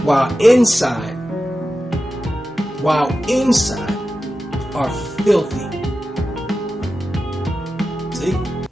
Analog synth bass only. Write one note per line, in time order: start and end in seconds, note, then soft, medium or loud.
0.30 0.55 G#1 medium
1.93 2.34 A#1 loud
3.10 3.84 G#1 medium
4.53 4.79 A#1 loud
4.86 5.02 A#1 medium
5.51 5.77 G#1 medium
6.17 6.42 A#1 loud
6.82 7.48 F#1 loud
8.31 8.66 E1 medium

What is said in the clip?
While inside, while inside are filthy. See?